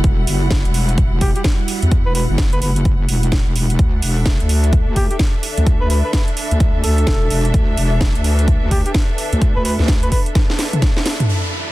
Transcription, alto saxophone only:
1.21 G4
1.36 G4
2.06 B4
2.15 B4
2.53 B4
2.62 B4
4.96 G4
5.10 G4
5.81 B4
5.90 B4
6.05 B4
6.14 B4
6.84 A4
8.71 G4
8.86 G4
9.56 B4
9.65 B4
10.03 B4
10.12 B4

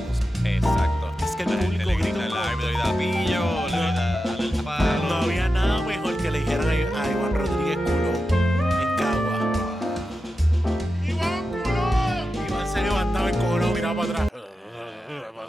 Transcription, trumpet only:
4.84 A4
4.99 G4
5.26 F4
5.67 G4
6.08 A4
6.64 A#4
6.92 C5
7.33 A#4
7.48 G#4
7.76 A#4
8.32 C5
8.60 D#5
9.01 D5
11.53 A4
11.66 G4
11.93 F4
12.36 G4
12.50 G4
12.77 G#4
13.35 A#4
13.62 C5
14.19 C5

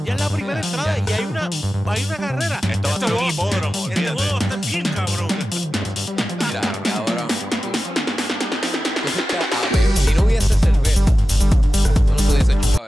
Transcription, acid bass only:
0.07 G2
0.18 G2
0.30 G2
0.41 G3
0.52 G2
0.63 F3
0.74 D3
0.85 G2
0.96 G2
1.07 G2
1.18 G3
1.29 G2
1.41 F3
1.52 D3
1.63 G2
1.74 G2
1.85 G2
1.96 G2
2.07 G#2
2.18 G3
2.30 C3
2.41 G2
2.52 F3
2.63 G2
2.74 G2
2.85 G2
2.96 G3
3.07 G2
3.18 F3
3.29 D3
3.41 G2
3.52 G2
3.63 G2
3.74 G3
3.85 G2
3.96 F3
4.07 D3
4.18 G2
4.30 G2
4.40 G2
4.52 G3
4.63 G2
4.74 F3
4.85 D3
4.96 G2
5.07 G2
5.18 G2
5.29 G3
5.41 G2
5.52 F3
5.63 D3
5.74 G2
5.85 G2
5.96 G2
6.07 G3
6.18 G2
6.29 F3
6.40 D3
6.52 G2
6.63 G2
6.74 G2
6.85 G3
6.96 G2
7.07 F3
7.18 D3
7.29 G2
7.41 G2
7.52 G2
7.63 G3
7.74 G2
7.85 F3
7.96 D3
8.07 G2
8.18 G2
8.29 G2
8.40 G3
8.52 G2
8.63 F3
8.74 D3
8.85 G2
8.96 G2
9.07 F2
9.19 G2
9.30 G#2
9.41 G2
9.52 F3
9.63 D3
9.74 G2
9.85 G3
9.96 C3
10.07 G2
10.18 G3
10.30 G2
10.40 G2
10.52 G2
10.63 G3
10.74 C3
10.85 G2
10.96 G3
11.07 G2
11.18 G2
11.29 G2
11.41 G3
11.52 C3
11.63 G2
11.74 G3
11.85 G2
11.96 G2
12.07 G2
12.18 G3
12.30 C3
12.41 G2
12.52 G3
12.63 G2
12.74 G2

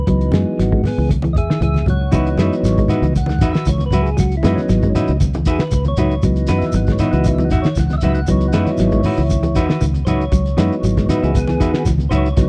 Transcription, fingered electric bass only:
0.07 C#2
0.32 F#2
0.59 G#1
0.98 C#2
1.37 E2
1.61 C#2
1.87 C#2
2.13 C#2
2.38 F#2
2.63 G#1
3.02 C#2
3.41 E2
3.67 C#2
3.92 C#2
4.19 C#2
4.44 F#2
4.69 G#1
5.09 C#2
5.47 E2
5.72 C#2
5.97 C#2
6.23 C#2
6.49 F#2
6.74 G#1
7.13 C#2
7.51 E2
7.77 C#2
8.04 C#2
8.28 C#2
8.54 F#2
8.79 G#1
9.18 C#2
9.56 E2
9.82 C#2
10.07 C#2
10.32 C#2
10.58 F#2
10.83 G#1
11.23 C#2
11.61 E2
11.86 C#2
12.12 C#2
12.37 C#2

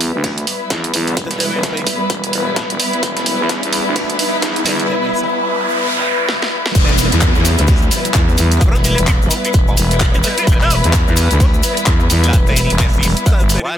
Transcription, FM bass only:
Already playing: E2
0.14 D2
0.70 E2
0.94 E2
1.54 E1
1.77 E1
2.10 E1
2.33 E1
2.70 E1
3.03 E1
3.40 E2
3.63 E2
3.86 D2
4.42 E2
4.66 E2
6.75 E1
7.12 E2
7.35 E2
7.59 D2
8.15 E2
8.38 E2
8.61 E1
8.98 E1
9.21 E1
9.54 E1
9.77 E1
10.14 E1
10.47 E1
10.84 E2
11.07 E2
11.31 D2
11.87 E2
12.10 E2
12.33 E1
12.70 E1
12.93 E1
13.03 E1
13.40 G1

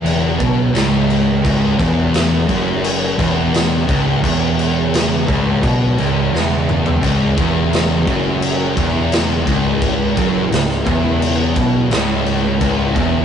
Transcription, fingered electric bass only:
Already playing: E1
0.41 B1
0.74 C#1
1.44 C#1
1.79 E1
2.49 F#1
3.19 E1
3.89 C#1
4.24 E1
5.28 C#1
5.63 B1
5.97 C#1
6.32 E1
7.03 C#1
7.38 E1
8.07 F#1
8.77 E1
9.47 C#1
10.17 F#1
10.50 C#1
10.87 E1
11.56 B1
11.90 C#1
12.61 C#1
12.96 E1

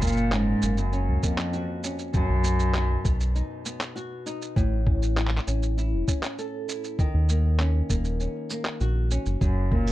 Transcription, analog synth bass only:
Already playing: F#1
0.63 F#1
1.08 C#2
2.29 B1
3.05 B1
4.56 A1
5.47 A1
5.93 E1
7.14 D#2
7.90 D#1
8.81 A#1
9.26 F#1
9.42 F#1

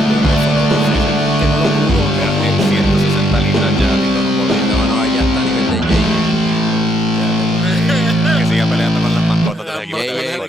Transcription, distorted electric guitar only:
Already playing: D3 A3 D4
0.23 D3 A3
0.28 D4
0.94 A3 D4
1.00 D3
1.89 G2 D3
1.93 G3
2.59 G2 D3
2.65 G3
3.77 C3 G3
3.82 C4
4.49 C3 G3
4.53 C4
5.90 A2 E3
5.95 A3

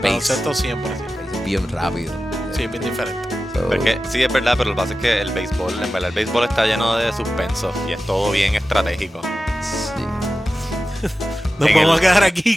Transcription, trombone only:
6.28 C#4
6.88 B3
7.00 G#3
7.26 A3
7.50 B3
9.23 D#4
9.86 C#4
9.99 G#3
10.25 A3
10.48 B3
11.71 G#3
11.94 A3

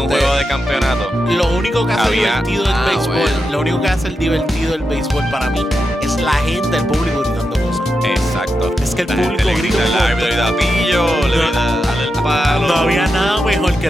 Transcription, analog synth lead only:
0.21 F5
0.67 D5
0.82 D5
1.28 C5
1.43 A#4
2.04 A#4
2.65 G4
5.10 G5
5.56 D5
5.71 D5
6.18 C5
6.33 D5
6.94 D5
7.55 C5
10.00 F5
10.46 D5
10.61 D5
11.07 C5
11.22 A#4
11.84 A#4
12.45 G4

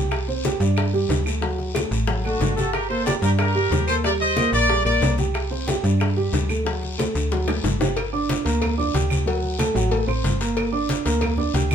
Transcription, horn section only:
2.24 D4 F#4
2.56 F#4 A4
2.72 G4 A#4
2.88 A4 C5
3.05 A#4 D5
3.22 G4 A#4
3.38 G4 A#4
3.87 A4 C5
4.03 A#4 D5
4.19 C5 D#5
4.52 A#4 D5
4.85 A#4 D5

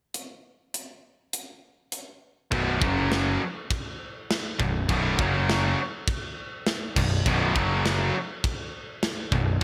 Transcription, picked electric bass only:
2.52 B0
2.81 F#1
4.60 B0
4.89 B0
5.19 F#1
6.96 B0
7.26 B0
7.56 F#1
9.32 B0

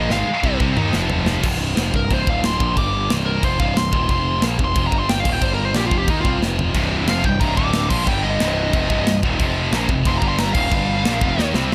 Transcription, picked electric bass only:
0.10 G#1
0.26 muted picked electric bass stroke
0.43 C2
0.60 C2
0.78 D#2
0.94 F1
1.44 C1
1.77 F1
1.94 C1
2.11 C1
2.27 D1
2.61 A#1
2.77 G1
3.11 C1
3.43 F1
3.60 C1
3.76 C1
3.93 D#1
4.10 F1
4.43 A#1
4.59 F1
4.76 F1
4.92 G1
5.26 D#1
5.41 G1
5.75 A#1
5.91 F1
6.08 D#2
6.25 C2
6.39 F1
6.75 C1
7.06 F1
7.24 C1
7.40 C1
7.57 D1
7.91 A#1
8.07 G1
8.40 C1
8.73 F1
8.90 C1
9.06 C1
9.23 D#1
9.40 F1
9.73 A#1
9.89 F1
10.06 F1
10.22 G1
10.55 D#1
10.72 G1
11.04 A#1
11.22 F1
11.38 D#2
11.54 C2

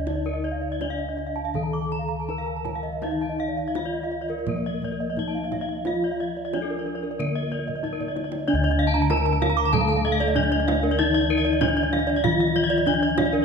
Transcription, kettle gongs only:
Already playing: D2
0.07 D#4
0.80 D#4
1.55 D#3
2.29 D#4
3.02 D#4
3.76 D#4
4.47 F3
5.17 D#4
5.86 F4
6.53 D#4
7.19 D3
7.85 D#4
8.48 D4
8.53 D2
10.99 D#4
11.62 D#4
12.25 D#3
12.88 D#4

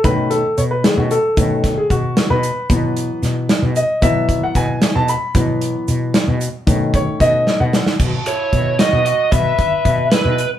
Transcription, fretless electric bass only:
0.04 B2
0.58 B2
0.98 B2
1.37 B2
1.90 B2
2.30 B2
2.70 B2
3.22 B2
3.62 B2
4.02 B2
4.55 B2
4.96 B2
5.35 B2
5.88 B2
6.28 B2
6.67 B2
7.20 B2
7.60 B2
8.00 B2
8.53 B2
8.93 B2
9.32 B2
9.85 B2
10.25 B2

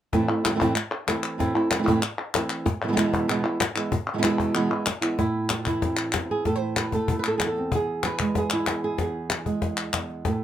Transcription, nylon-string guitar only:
0.13 A2 E3 A3 C4 E4
0.28 A3 C4 E4
0.44 A3 C4 E4
0.51 E3 A3 C4 E4
0.56 E3 A3 C4 E4
0.60 A2 E3 A3 C4 E4
0.75 muted nylon-string guitar stroke
1.07 E3 A3 C4 E4
1.38 A2 E3 A3 C4 E4
1.55 A3 C4 E4
1.70 E3 A3 C4 E4
1.75 E3 C4 E4
1.79 A3 C4 E4
1.83 E3 A3 C4 E4
1.87 A2 E3 A3 C4 E4
2.02 muted nylon-string guitar stroke
2.34 E3 A3 C4 E4
2.66 muted nylon-string guitar stroke
2.83 B2 E3 G#3 B3 E4
2.88 B2 E3 G#3 B3 E4
2.93 B2 E3 G#3 B3 E4
2.97 E2 B2 E3 G#3 B3 E4
3.28 E2 B2 E3 G#3 B3 E4
3.43 E3 G#3 B3 E4
3.60 muted nylon-string guitar stroke
3.76 E3 G#3 B3 E4
3.92 muted nylon-string guitar stroke
4.14 B2 E3 G#3 B3 E4
4.18 B2 E3 G#3 B3 E4
4.23 E2 B2 E3 G#3 B3 E4
4.54 E2 B2 E3 G#3 B3 E4
4.70 E3 G#3 B3 E4
4.86 muted nylon-string guitar stroke
5.01 E3 G#3 B3 E4
5.18 A2 E4
5.51 F4
5.65 E3 E4
5.83 C4
6.14 E2
6.31 G#4
6.45 A2 A4
6.55 C5
6.62 E4
6.79 B4
6.93 A3 A4
7.11 E4
7.19 B4
7.28 A4
7.38 E2 G#4
7.47 A4
7.58 C4
7.72 E2 G#4
8.06 B4
8.21 G#3
8.38 G#4
8.53 E4
8.68 E2
8.84 G#4
8.99 E2 G#4
9.46 G#3
9.93 E2
10.25 A2 A4

